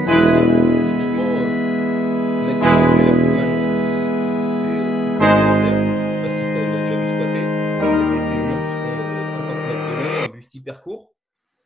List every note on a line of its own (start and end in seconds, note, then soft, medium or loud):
0.06 0.77 E1 loud
0.06 5.20 E3 medium
0.06 5.18 G#3 medium
0.06 0.38 G#3 medium
0.06 5.15 B3 medium
0.06 0.39 E4 loud
0.06 5.15 B4 medium
0.06 0.38 B4 loud
2.61 3.33 E1 loud
2.61 2.93 G#3 loud
2.61 2.94 E4 loud
2.61 2.94 B4 medium
5.19 5.91 G#1 loud
5.19 10.26 D#3 medium
5.19 5.51 G#3 loud
5.19 7.76 G#3 medium
5.19 10.26 D#4 medium
5.19 5.52 D#4 medium
5.19 7.80 C5 medium
5.19 5.52 C5 medium
7.79 8.54 D#2 medium
7.79 8.13 G3 medium
7.79 10.26 G3 medium
7.79 8.14 D#4 medium
7.79 8.13 A#4 medium
7.79 10.26 A#4 medium